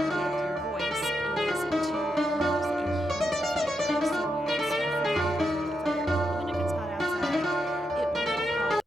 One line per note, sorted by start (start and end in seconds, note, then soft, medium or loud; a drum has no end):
0.00 0.57 D2 medium
0.00 1.18 A2 soft
0.00 1.79 D3 medium
0.10 0.53 F4 medium
0.10 tabla na medium
0.33 0.55 D5 soft
0.33 tabla na medium
0.56 3.00 D2 medium
0.56 0.78 D5 soft
0.56 tabla na medium
0.79 0.90 A#4 medium
0.79 tabla te medium
0.91 1.02 A4 medium
1.01 1.36 A#4 medium
1.01 tabla tin medium
1.19 3.62 A2 medium
1.25 tabla na medium
1.36 1.49 G#4 medium
1.47 1.71 F4 medium
1.47 tabla te medium
1.59 tabla te medium
1.71 2.16 D#4 medium
1.71 tabla ke medium
1.79 2.39 D3 medium
1.79 tabla te medium
1.94 2.16 D5 soft
1.94 tabla na medium
2.17 2.41 D4 medium
2.17 tabla na medium
2.39 4.25 D3 medium
2.39 3.12 F4 medium
2.39 tabla na medium
2.39 tabla ge medium
2.63 2.85 D5 soft
2.63 tabla te medium
2.86 3.08 D5 soft
2.86 tabla tin medium
2.86 tabla ge medium
3.01 5.46 D2 medium
3.09 3.20 C#5 medium
3.09 tabla na medium
3.20 3.31 D#5 medium
3.20 tabla ke medium
3.32 3.43 D5 medium
3.32 tabla na medium
3.43 3.55 F5 medium
3.56 3.67 D#5 medium
3.56 tabla ke medium
3.62 6.06 A2 medium
3.67 3.79 C#5 medium
3.78 3.91 D5 medium
3.78 tabla na medium
3.89 4.01 D4 medium
4.01 4.12 D#4 medium
4.01 tabla na medium
4.12 4.23 F4 medium
4.24 4.85 D3 medium
4.24 tabla na medium
4.46 4.59 A#4 medium
4.46 4.68 D5 soft
4.46 tabla te medium
4.59 4.70 A4 medium
4.69 5.04 A#4 medium
4.69 4.91 D5 soft
4.69 tabla tin medium
4.85 6.69 D3 medium
4.92 5.14 D5 soft
4.92 tabla na medium
5.04 5.16 G#4 medium
5.15 5.39 F4 medium
5.15 5.37 D5 soft
5.15 tabla na medium
5.15 tabla ge medium
5.38 5.85 D#4 medium
5.38 5.60 D5 soft
5.38 tabla te medium
5.47 7.89 D2 medium
5.62 tabla na medium
5.84 6.07 D4 medium
5.84 tabla na medium
6.07 8.50 A2 medium
6.07 6.72 F4 medium
6.07 tabla na medium
6.07 tabla ge medium
6.31 tabla te medium
6.53 6.75 D5 soft
6.53 tabla tin medium
6.53 tabla ge medium
6.69 7.28 D3 medium
6.76 tabla na medium
6.99 7.23 F4 medium
6.99 tabla te medium
7.10 tabla te medium
7.22 7.34 C#4 medium
7.22 tabla ke medium
7.28 8.80 D3 medium
7.33 7.43 D#4 medium
7.33 tabla te medium
7.44 7.87 F4 medium
7.44 tabla na medium
7.67 7.88 D5 soft
7.67 tabla na medium
7.89 8.80 D2 medium
7.89 8.11 D5 soft
7.89 tabla na medium
8.13 8.26 A#4 medium
8.13 tabla ke medium
8.23 8.36 A4 medium
8.23 tabla te medium
8.35 8.71 A#4 medium
8.35 tabla tin medium
8.51 8.80 A2 medium
8.57 tabla na medium
8.70 8.80 G#4 medium